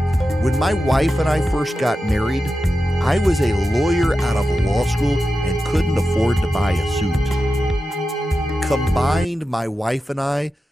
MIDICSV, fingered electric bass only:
0, 0, Header, 1, 2, 480
1, 0, Start_track
1, 0, Key_signature, -4, "minor"
1, 0, Tempo, 779221
1, 1625, Time_signature, 4, 2, 24, 8
1, 5697, End_track
2, 0, Start_track
2, 0, Title_t, "Fingered electric bass"
2, 0, Program_c, 0, 33
2, 0, Note_on_c, 0, 29, 97
2, 537, Note_off_c, 0, 29, 0
2, 565, Note_on_c, 0, 36, 95
2, 886, Note_off_c, 0, 36, 0
2, 1626, Note_on_c, 0, 29, 96
2, 2457, Note_off_c, 0, 29, 0
2, 2484, Note_on_c, 0, 36, 96
2, 2806, Note_off_c, 0, 36, 0
2, 2826, Note_on_c, 0, 34, 84
2, 3526, Note_off_c, 0, 34, 0
2, 3545, Note_on_c, 0, 29, 95
2, 4376, Note_off_c, 0, 29, 0
2, 4402, Note_on_c, 0, 36, 99
2, 4725, Note_off_c, 0, 36, 0
2, 5465, Note_on_c, 0, 29, 94
2, 5697, Note_off_c, 0, 29, 0
2, 5697, End_track
0, 0, End_of_file